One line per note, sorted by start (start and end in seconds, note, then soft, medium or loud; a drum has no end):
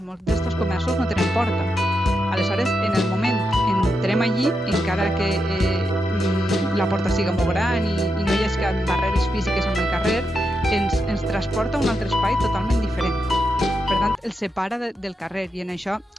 0.27 1.14 E2 medium
0.27 0.50 E4 medium
0.27 3.80 E4 medium
0.27 0.50 G4 medium
0.27 3.80 G4 medium
0.27 0.50 B4 medium
0.27 0.50 E5 medium
0.27 3.80 E5 medium
0.27 kick medium
0.27 closed hi-hat medium
0.31 3.80 B4 medium
0.57 0.79 E4 soft
0.57 0.80 G4 soft
0.57 0.80 B4 soft
0.57 0.80 E5 medium
0.88 1.10 E4 medium
0.88 1.10 G4 soft
0.88 1.10 B4 soft
0.88 1.10 E5 medium
0.88 closed hi-hat medium
1.16 2.02 F#2 medium
1.16 1.39 E4 soft
1.16 1.39 G4 soft
1.16 1.75 A4 medium
1.16 1.40 B4 soft
1.16 1.40 E5 soft
1.16 closed hi-hat medium
1.20 snare medium
1.48 1.69 E4 soft
1.48 1.69 G4 soft
1.48 1.70 B4 soft
1.48 1.70 E5 soft
1.77 1.99 E4 soft
1.77 1.99 G4 soft
1.77 2.34 B4 medium
1.77 1.99 B4 soft
1.77 1.99 E5 soft
1.77 closed hi-hat medium
2.05 2.92 G2 medium
2.05 2.27 E4 soft
2.05 2.27 G4 soft
2.05 2.28 B4 soft
2.05 2.28 E5 medium
2.05 kick medium
2.05 closed hi-hat medium
2.36 2.58 E4 soft
2.36 2.58 G4 soft
2.36 2.58 B4 soft
2.36 2.65 D5 medium
2.36 2.59 E5 soft
2.65 2.87 E4 soft
2.65 2.87 G4 soft
2.65 2.87 B4 soft
2.65 3.23 E5 medium
2.65 2.87 E5 medium
2.65 closed hi-hat medium
2.93 3.80 A2 medium
2.93 3.18 E4 soft
2.93 3.18 G4 soft
2.93 3.18 B4 soft
2.93 3.18 E5 soft
2.93 snare medium
2.93 closed hi-hat medium
3.24 3.47 E4 soft
3.24 3.47 G4 soft
3.24 3.48 B4 soft
3.24 3.48 E5 medium
3.24 3.52 A5 medium
3.53 3.76 E4 soft
3.53 3.76 G4 soft
3.53 3.76 B4 soft
3.53 3.77 E5 medium
3.53 3.82 B5 medium
3.53 kick medium
3.53 snare soft
3.53 closed hi-hat soft
3.80 4.69 B2 medium
3.80 4.05 G4 soft
3.80 3.84 G#4 medium
3.80 7.35 E5 medium
3.80 kick medium
3.80 closed hi-hat medium
3.84 4.06 E4 medium
3.84 7.35 G4 medium
3.84 4.13 A4 medium
3.84 4.06 B4 medium
3.84 7.35 B4 medium
3.84 4.06 D5 medium
4.13 4.35 E4 medium
4.13 4.35 G4 soft
4.13 4.42 B4 medium
4.13 4.35 B4 soft
4.13 4.36 E5 medium
4.42 4.64 E4 medium
4.42 4.64 G4 soft
4.42 4.65 B4 soft
4.42 4.72 D5 medium
4.42 4.65 E5 medium
4.42 closed hi-hat soft
4.71 5.58 E2 medium
4.71 4.94 E4 medium
4.71 4.94 G4 soft
4.71 4.94 B4 medium
4.71 5.01 E5 medium
4.71 4.95 E5 medium
4.71 snare medium
4.71 closed hi-hat medium
5.00 5.23 E4 medium
5.00 5.23 G4 medium
5.00 5.23 B4 soft
5.00 5.56 D5 medium
5.00 5.24 E5 medium
5.00 5.58 G5 medium
5.29 5.52 E4 medium
5.29 5.52 G4 soft
5.29 5.52 B4 soft
5.29 5.53 E5 medium
5.29 closed hi-hat soft
5.60 6.46 F#2 medium
5.60 5.83 E4 medium
5.60 5.83 G4 soft
5.60 5.83 B4 soft
5.60 5.84 E5 medium
5.60 kick medium
5.60 closed hi-hat medium
5.90 6.12 E4 medium
5.90 6.12 G4 medium
5.90 6.12 B4 medium
5.90 6.12 E5 medium
6.20 6.42 E4 medium
6.20 6.42 G4 medium
6.20 6.42 B4 soft
6.20 6.42 E5 medium
6.20 snare soft
6.20 closed hi-hat medium
6.49 7.35 G2 medium
6.49 6.72 E4 medium
6.49 6.72 G4 soft
6.49 6.72 B4 medium
6.49 6.72 E5 medium
6.49 snare medium
6.49 closed hi-hat medium
6.78 7.00 E4 medium
6.78 7.01 G4 medium
6.78 7.01 B4 medium
6.78 7.01 E5 medium
7.08 7.30 E4 medium
7.08 7.31 G4 medium
7.08 7.31 B4 medium
7.08 7.31 E5 medium
7.08 7.36 A5 medium
7.08 kick medium
7.08 closed hi-hat soft
7.38 8.24 E2 medium
7.38 7.60 E4 medium
7.38 7.60 G4 medium
7.38 7.60 B4 medium
7.38 7.68 C5 medium
7.38 7.60 E5 medium
7.38 7.68 F5 medium
7.38 7.67 G#5 medium
7.38 kick medium
7.38 closed hi-hat medium
7.68 7.90 E4 medium
7.68 7.90 G4 soft
7.68 10.90 B4 medium
7.68 7.90 B4 soft
7.68 10.91 E5 medium
7.68 7.90 E5 medium
7.68 10.91 G5 medium
7.97 8.19 E4 medium
7.97 8.19 G4 medium
7.97 8.19 B4 soft
7.97 8.20 E5 medium
7.97 closed hi-hat medium
8.26 9.12 C2 medium
8.26 8.49 E4 soft
8.26 8.49 G4 soft
8.26 8.84 A4 medium
8.26 8.49 B4 soft
8.26 8.50 E5 soft
8.26 snare medium
8.26 closed hi-hat medium
8.57 8.79 E4 soft
8.57 8.79 G4 soft
8.57 8.79 B4 soft
8.57 8.79 E5 medium
8.86 9.08 E4 soft
8.86 9.08 G4 soft
8.86 9.08 B4 soft
8.86 9.44 B4 medium
8.86 9.09 E5 soft
8.86 closed hi-hat soft
9.15 10.01 B1 medium
9.15 9.38 E4 soft
9.15 9.38 G4 soft
9.15 9.38 B4 soft
9.15 9.38 F#5 medium
9.15 kick medium
9.15 closed hi-hat medium
9.46 9.67 E4 soft
9.46 9.68 G4 soft
9.46 9.68 B4 soft
9.46 9.75 D5 medium
9.46 9.68 G5 medium
9.75 9.97 E4 soft
9.75 9.97 G4 soft
9.75 9.98 B4 soft
9.75 10.33 E5 medium
9.75 9.97 E5 soft
9.75 closed hi-hat medium
10.04 10.90 E1 medium
10.04 10.27 E4 soft
10.04 10.27 G4 soft
10.04 10.27 B4 soft
10.04 10.27 E5 medium
10.04 snare medium
10.04 closed hi-hat medium
10.34 10.56 E4 soft
10.34 10.56 G4 soft
10.34 10.56 B4 soft
10.34 10.56 E5 soft
10.34 10.64 A5 medium
10.62 10.85 E4 soft
10.62 10.85 G4 soft
10.62 10.86 B4 soft
10.62 10.85 G5 soft
10.62 10.93 G5 medium
10.62 kick medium
10.62 closed hi-hat soft
10.67 snare soft
10.92 11.79 G1 medium
10.92 11.15 E4 medium
10.92 11.15 G4 soft
10.92 11.15 B4 medium
10.92 11.24 C5 medium
10.92 11.15 E5 medium
10.92 11.24 F5 medium
10.92 kick medium
10.92 closed hi-hat medium
10.96 11.24 G#4 medium
11.22 11.45 E4 medium
11.22 11.45 G4 soft
11.22 14.15 G4 medium
11.22 11.45 B4 soft
11.22 14.15 B4 medium
11.22 14.15 E5 medium
11.22 11.45 E5 medium
11.51 11.74 E4 medium
11.51 11.74 G4 soft
11.51 11.75 B4 soft
11.51 11.75 E5 medium
11.51 closed hi-hat medium
11.80 12.68 A1 medium
11.80 12.03 E4 medium
11.80 12.03 G4 soft
11.80 12.03 B4 medium
11.80 12.03 E5 medium
11.80 closed hi-hat medium
11.84 snare medium
12.10 12.33 E4 soft
12.10 12.33 G4 soft
12.10 12.33 B4 soft
12.10 12.33 E5 medium
12.10 12.69 B5 medium
12.39 12.62 E4 soft
12.39 12.62 G4 soft
12.39 12.63 B4 soft
12.39 12.63 E5 soft
12.39 kick medium
12.39 closed hi-hat medium
12.69 13.56 B1 medium
12.69 12.92 E4 soft
12.69 12.92 G4 soft
12.69 12.93 B4 soft
12.69 12.92 E5 medium
12.69 kick medium
12.69 closed hi-hat medium
13.00 13.22 E4 soft
13.00 13.22 G4 soft
13.00 13.23 B4 soft
13.00 13.23 F#5 soft
13.00 13.29 D6 medium
13.30 13.52 E4 soft
13.30 13.52 G4 soft
13.30 13.52 B4 soft
13.30 13.52 E5 medium
13.30 13.59 B5 medium
13.30 snare soft
13.30 closed hi-hat medium
13.58 14.15 G1 medium
13.58 13.82 E4 soft
13.58 13.82 G4 soft
13.58 13.82 B4 soft
13.58 13.83 G5 medium
13.58 13.89 G5 medium
13.58 snare medium
13.58 closed hi-hat medium
13.88 14.11 E4 soft
13.88 14.11 G4 soft
13.88 14.11 B4 soft
13.88 14.12 D5 soft
13.88 14.15 B5 medium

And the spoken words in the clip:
Molts d'estos comerços no tenen porta. Aleshores, en el moment entrem allí, encara que eh, mm, la porta siga molt gran i, i no hi hagi barreres físiques amb el carrer, ens, ens transporta a un altre espai totalment diferent. Per tant, el separa de, del carrer i en això